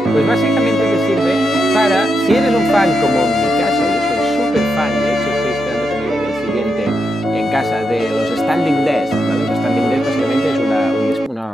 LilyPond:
<<
  \new Staff \with { instrumentName = "Violin" } { \time 6/8 \key a \major \tempo 4. = 53 cis''4. e''4. | f''2. | d''4.~ d''16 cis''16 b'16 d''16 cis''16 d''16 | e''8 fis''4 e''8 fis''4 |
e''8 fis''8. d''16 e''8 cis''4 | }
  \new Staff \with { instrumentName = "Grand piano" } { \time 6/8 \key a \major a,,8 <cis' e''>8 <a' e''>8 <a' e''>8 <cis' e''>8 <a' e''>8 | d,8 <d' d''>8 <a' d''>8 <a' d''>8 <d' d''>8 <a' d''>8 | d,8 <d' d''>8 <a' d''>8 <a' d''>8 <d' d''>8 <a d''>8 | a,,8 <e' cis''>8 <a' cis''>8 <a' cis''>8 <e' cis''>8 <a' cis''>8 |
a,,8 <e' cis''>8 <a' cis''>8 <a' cis''>8 <e' cis''>8 <a' cis''>8 | }
  \new Staff \with { instrumentName = "Cello" } { \time 6/8 \key a \major e'4. cis'8 fis'8 e'8~ | e'4. d'8 f'8 d'8 | f'4. f'8 a'8 gis'8 | r4. cis'4. |
cis'2. | }
>>